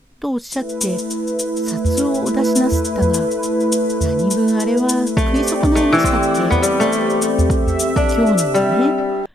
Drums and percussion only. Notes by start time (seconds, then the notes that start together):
0.52 cabasa
0.69 cabasa
0.81 cabasa
0.98 cabasa
1.10 cabasa
1.27 cabasa
1.39 cabasa
1.57 cabasa
1.68 cabasa
1.85 udu, cabasa
1.97 cabasa
2.14 cabasa
2.26 cabasa
2.44 cabasa
2.55 cabasa
2.72 udu, cabasa
2.85 cabasa
3.01 udu, cabasa
3.14 cabasa
3.31 cabasa
3.43 cabasa
3.60 cabasa
3.72 cabasa
3.90 cabasa
4.01 udu, cabasa
4.19 cabasa
4.31 cabasa
4.48 cabasa
4.60 cabasa
4.77 cabasa
4.89 cabasa
5.07 cabasa
5.17 kick, cabasa
5.36 cabasa
5.47 cabasa
5.63 kick, cabasa
5.77 cabasa
5.94 cabasa
6.04 kick, cabasa
6.23 cabasa
6.35 cabasa
6.51 udu, cabasa
6.63 cabasa
6.81 cabasa
6.92 cabasa
7.10 cabasa
7.22 cabasa
7.38 udu, cabasa
7.50 kick, cabasa
7.67 udu, cabasa
7.79 cabasa
7.96 kick, cabasa
8.09 cabasa
8.26 cabasa
8.38 cabasa
8.55 cabasa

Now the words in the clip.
とおっしゃって、札をお出しなすったが、何分あれは食い損ないましたっけ?今日のはね、